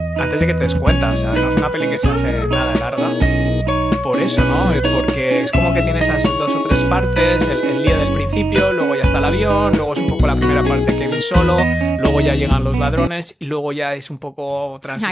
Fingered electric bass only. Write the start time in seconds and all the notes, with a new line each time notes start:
Already playing: E2
0.40 E2
0.87 B1
2.04 B1
3.21 B1
4.38 B1
5.55 B1
6.71 B1
7.88 F#1
9.04 F#1
10.19 B1
11.36 E2
12.05 C#2
12.51 B1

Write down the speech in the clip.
antes de que te des cuenta. O sea, no es una peli que se hace nada larga. Por eso, ¿no? Eh, Porque es como que tiene esas dos o tres partes, el, el lío del principio, luego ya está el avión, luego es un poco la primera parte Kevin solo, luego ya llegan los ladrones y luego ya es un poco transición.